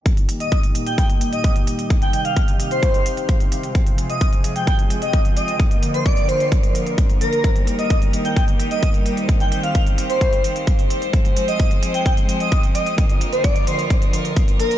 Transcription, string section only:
0, 0, Header, 1, 2, 480
1, 0, Start_track
1, 0, Key_signature, -3, "major"
1, 0, Tempo, 461538
1, 59, Time_signature, 4, 2, 24, 8
1, 15369, End_track
2, 0, Start_track
2, 0, Title_t, "String section"
2, 0, Program_c, 0, 48
2, 60, Note_on_c, 0, 46, 71
2, 60, Note_on_c, 0, 51, 65
2, 60, Note_on_c, 0, 55, 66
2, 60, Note_on_c, 0, 63, 65
2, 60, Note_on_c, 0, 67, 80
2, 1961, Note_off_c, 0, 46, 0
2, 1979, Note_on_c, 0, 48, 74
2, 3861, Note_off_c, 0, 51, 0
2, 3861, Note_off_c, 0, 55, 0
2, 3861, Note_off_c, 0, 67, 0
2, 3862, Note_off_c, 0, 63, 0
2, 3900, Note_on_c, 0, 53, 67
2, 3900, Note_on_c, 0, 56, 65
2, 3900, Note_on_c, 0, 65, 66
2, 3900, Note_on_c, 0, 68, 80
2, 5781, Note_off_c, 0, 48, 0
2, 5801, Note_off_c, 0, 53, 0
2, 5801, Note_off_c, 0, 56, 0
2, 5801, Note_off_c, 0, 68, 0
2, 5820, Note_on_c, 0, 50, 74
2, 5820, Note_on_c, 0, 53, 66
2, 5820, Note_on_c, 0, 58, 67
2, 5820, Note_on_c, 0, 70, 85
2, 7701, Note_off_c, 0, 65, 0
2, 7720, Note_off_c, 0, 50, 0
2, 7721, Note_off_c, 0, 53, 0
2, 7740, Note_on_c, 0, 51, 70
2, 7740, Note_on_c, 0, 55, 67
2, 7740, Note_on_c, 0, 67, 69
2, 9621, Note_off_c, 0, 58, 0
2, 9622, Note_off_c, 0, 70, 0
2, 9659, Note_on_c, 0, 72, 81
2, 9660, Note_on_c, 0, 60, 68
2, 11541, Note_off_c, 0, 55, 0
2, 11541, Note_off_c, 0, 67, 0
2, 11542, Note_off_c, 0, 51, 0
2, 11578, Note_on_c, 0, 53, 75
2, 11578, Note_on_c, 0, 68, 67
2, 11579, Note_on_c, 0, 56, 67
2, 13461, Note_off_c, 0, 60, 0
2, 13461, Note_off_c, 0, 72, 0
2, 13480, Note_off_c, 0, 56, 0
2, 13480, Note_off_c, 0, 68, 0
2, 13500, Note_on_c, 0, 50, 74
2, 13500, Note_on_c, 0, 58, 67
2, 13500, Note_on_c, 0, 65, 70
2, 13500, Note_on_c, 0, 70, 80
2, 15369, Note_off_c, 0, 50, 0
2, 15369, Note_off_c, 0, 53, 0
2, 15369, Note_off_c, 0, 58, 0
2, 15369, Note_off_c, 0, 65, 0
2, 15369, Note_off_c, 0, 70, 0
2, 15369, End_track
0, 0, End_of_file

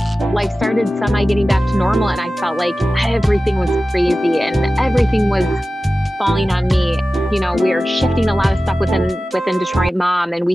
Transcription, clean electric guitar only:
0, 0, Header, 1, 3, 480
1, 0, Start_track
1, 0, Key_signature, 0, "major"
1, 0, Tempo, 867553
1, 352, Time_signature, 4, 2, 24, 8
1, 5471, End_track
2, 0, Start_track
2, 0, Title_t, "Clean electric guitar"
2, 0, Program_c, 0, 27
2, 108, Note_on_c, 0, 62, 81
2, 114, Note_on_c, 0, 65, 80
2, 118, Note_on_c, 0, 71, 81
2, 167, Note_off_c, 0, 62, 0
2, 170, Note_off_c, 0, 65, 0
2, 172, Note_off_c, 0, 71, 0
2, 588, Note_on_c, 0, 64, 64
2, 593, Note_on_c, 0, 67, 67
2, 597, Note_on_c, 0, 71, 70
2, 647, Note_off_c, 0, 64, 0
2, 649, Note_off_c, 0, 67, 0
2, 652, Note_off_c, 0, 71, 0
2, 1066, Note_on_c, 0, 64, 75
2, 1072, Note_on_c, 0, 67, 75
2, 1077, Note_on_c, 0, 71, 83
2, 1126, Note_off_c, 0, 64, 0
2, 1129, Note_off_c, 0, 67, 0
2, 1131, Note_off_c, 0, 71, 0
2, 1547, Note_on_c, 0, 64, 73
2, 1552, Note_on_c, 0, 67, 70
2, 1556, Note_on_c, 0, 71, 87
2, 1606, Note_off_c, 0, 64, 0
2, 1609, Note_off_c, 0, 67, 0
2, 1611, Note_off_c, 0, 71, 0
2, 2026, Note_on_c, 0, 64, 74
2, 2031, Note_on_c, 0, 67, 85
2, 2036, Note_on_c, 0, 71, 85
2, 2086, Note_off_c, 0, 64, 0
2, 2088, Note_off_c, 0, 67, 0
2, 2091, Note_off_c, 0, 71, 0
2, 2507, Note_on_c, 0, 64, 68
2, 2512, Note_on_c, 0, 67, 79
2, 2517, Note_on_c, 0, 71, 62
2, 2566, Note_off_c, 0, 64, 0
2, 2569, Note_off_c, 0, 67, 0
2, 2571, Note_off_c, 0, 71, 0
2, 2987, Note_on_c, 0, 64, 73
2, 2994, Note_on_c, 0, 67, 75
2, 2997, Note_on_c, 0, 71, 76
2, 3046, Note_off_c, 0, 64, 0
2, 3049, Note_off_c, 0, 67, 0
2, 3051, Note_off_c, 0, 71, 0
2, 3467, Note_on_c, 0, 64, 79
2, 3473, Note_on_c, 0, 67, 83
2, 3477, Note_on_c, 0, 71, 93
2, 3526, Note_off_c, 0, 64, 0
2, 3529, Note_off_c, 0, 67, 0
2, 3531, Note_off_c, 0, 71, 0
2, 3948, Note_on_c, 0, 64, 73
2, 3953, Note_on_c, 0, 67, 85
2, 3957, Note_on_c, 0, 71, 75
2, 4006, Note_off_c, 0, 64, 0
2, 4009, Note_off_c, 0, 67, 0
2, 4011, Note_off_c, 0, 71, 0
2, 4428, Note_on_c, 0, 60, 61
2, 4433, Note_on_c, 0, 64, 66
2, 4438, Note_on_c, 0, 69, 79
2, 4486, Note_off_c, 0, 60, 0
2, 4489, Note_off_c, 0, 64, 0
2, 4491, Note_off_c, 0, 69, 0
2, 4908, Note_on_c, 0, 60, 64
2, 4913, Note_on_c, 0, 64, 74
2, 4918, Note_on_c, 0, 69, 73
2, 4966, Note_off_c, 0, 60, 0
2, 4968, Note_off_c, 0, 64, 0
2, 4971, Note_off_c, 0, 69, 0
2, 5386, Note_on_c, 0, 60, 80
2, 5392, Note_on_c, 0, 64, 81
2, 5396, Note_on_c, 0, 69, 86
2, 5445, Note_off_c, 0, 60, 0
2, 5448, Note_off_c, 0, 64, 0
2, 5450, Note_off_c, 0, 69, 0
2, 5471, End_track
3, 0, Start_track
3, 0, Title_t, "Muted clean electric guitar strokes"
3, 3592, Note_on_c, 9, 29, 60
3, 3648, Note_off_c, 9, 29, 0
3, 5471, End_track
0, 0, End_of_file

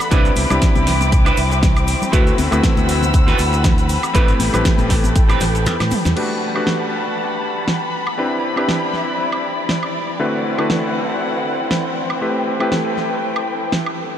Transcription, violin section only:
0, 0, Header, 1, 2, 480
1, 0, Start_track
1, 0, Key_signature, 1, "major"
1, 0, Tempo, 504202
1, 109, Time_signature, 4, 2, 24, 8
1, 13491, End_track
2, 0, Start_track
2, 0, Title_t, "Violin section"
2, 0, Program_c, 0, 48
2, 0, Note_on_c, 0, 83, 84
2, 106, Note_on_c, 0, 86, 90
2, 107, Note_on_c, 0, 76, 69
2, 108, Note_on_c, 0, 60, 82
2, 1990, Note_off_c, 0, 83, 0
2, 2008, Note_off_c, 0, 76, 0
2, 2008, Note_off_c, 0, 86, 0
2, 2027, Note_on_c, 0, 88, 86
2, 2028, Note_on_c, 0, 83, 73
2, 2029, Note_on_c, 0, 78, 69
2, 3910, Note_off_c, 0, 60, 0
2, 3929, Note_off_c, 0, 88, 0
2, 3930, Note_off_c, 0, 78, 0
2, 3948, Note_on_c, 0, 79, 76
2, 3951, Note_on_c, 0, 69, 83
2, 5830, Note_off_c, 0, 83, 0
2, 5849, Note_off_c, 0, 79, 0
2, 5851, Note_off_c, 0, 69, 0
2, 5866, Note_on_c, 0, 55, 65
2, 5867, Note_on_c, 0, 78, 61
2, 5867, Note_on_c, 0, 81, 66
2, 5867, Note_on_c, 0, 83, 77
2, 7768, Note_off_c, 0, 55, 0
2, 7769, Note_off_c, 0, 78, 0
2, 7769, Note_off_c, 0, 81, 0
2, 7786, Note_on_c, 0, 60, 61
2, 7786, Note_on_c, 0, 64, 66
2, 7786, Note_on_c, 0, 74, 65
2, 9669, Note_off_c, 0, 83, 0
2, 9688, Note_off_c, 0, 60, 0
2, 9688, Note_off_c, 0, 64, 0
2, 9703, Note_on_c, 0, 60, 70
2, 9703, Note_on_c, 0, 64, 63
2, 9703, Note_on_c, 0, 71, 62
2, 9703, Note_on_c, 0, 78, 78
2, 11589, Note_off_c, 0, 74, 0
2, 11606, Note_off_c, 0, 71, 0
2, 11606, Note_off_c, 0, 78, 0
2, 11607, Note_off_c, 0, 64, 0
2, 11624, Note_on_c, 0, 71, 64
2, 11625, Note_on_c, 0, 69, 64
2, 11625, Note_on_c, 0, 79, 76
2, 13491, Note_off_c, 0, 60, 0
2, 13491, Note_off_c, 0, 69, 0
2, 13491, Note_off_c, 0, 71, 0
2, 13491, Note_off_c, 0, 79, 0
2, 13491, End_track
0, 0, End_of_file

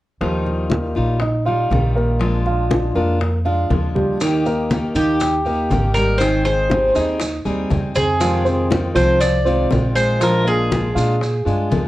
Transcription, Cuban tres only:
0, 0, Header, 1, 2, 480
1, 0, Start_track
1, 0, Key_signature, -3, "major"
1, 0, Tempo, 499584
1, 208, Time_signature, 4, 2, 24, 8
1, 11411, End_track
2, 0, Start_track
2, 0, Title_t, "Cuban tres"
2, 0, Program_c, 0, 25
2, 4763, Note_on_c, 0, 67, 74
2, 5709, Note_on_c, 0, 70, 84
2, 5753, Note_off_c, 0, 67, 0
2, 5936, Note_on_c, 0, 72, 83
2, 5965, Note_off_c, 0, 70, 0
2, 6173, Note_off_c, 0, 72, 0
2, 6197, Note_on_c, 0, 72, 87
2, 6648, Note_off_c, 0, 72, 0
2, 7642, Note_on_c, 0, 68, 97
2, 8326, Note_off_c, 0, 68, 0
2, 8604, Note_on_c, 0, 72, 82
2, 8839, Note_off_c, 0, 72, 0
2, 8843, Note_on_c, 0, 74, 93
2, 9292, Note_off_c, 0, 74, 0
2, 9564, Note_on_c, 0, 72, 93
2, 9814, Note_off_c, 0, 72, 0
2, 9826, Note_on_c, 0, 70, 78
2, 10064, Note_on_c, 0, 68, 76
2, 10065, Note_off_c, 0, 70, 0
2, 10979, Note_off_c, 0, 68, 0
2, 11411, End_track
0, 0, End_of_file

